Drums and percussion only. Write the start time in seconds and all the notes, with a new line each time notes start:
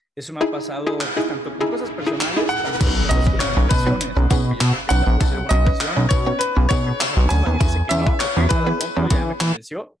1.01 clap
2.21 clap
2.81 kick, closed hi-hat, crash, tambourine
3.11 closed hi-hat
3.27 kick
3.41 clap, closed hi-hat, tambourine
3.71 kick, closed hi-hat, tambourine
4.01 closed hi-hat
4.30 kick, closed hi-hat, tambourine
4.60 clap, closed hi-hat, tambourine
4.90 closed hi-hat, tambourine
5.20 kick, closed hi-hat, tambourine
5.51 closed hi-hat
5.67 kick
5.80 clap, closed hi-hat, tambourine
6.10 kick, closed hi-hat, tambourine
6.41 closed hi-hat
6.70 kick, closed hi-hat, tambourine
7.00 clap, closed hi-hat, tambourine
7.30 closed hi-hat, tambourine
7.61 kick, closed hi-hat, tambourine
7.90 closed hi-hat, tambourine
8.07 kick
8.20 clap, closed hi-hat, tambourine
8.51 kick, closed hi-hat, tambourine
8.81 closed hi-hat, tambourine
9.10 kick, closed hi-hat, tambourine
9.40 clap, closed hi-hat, tambourine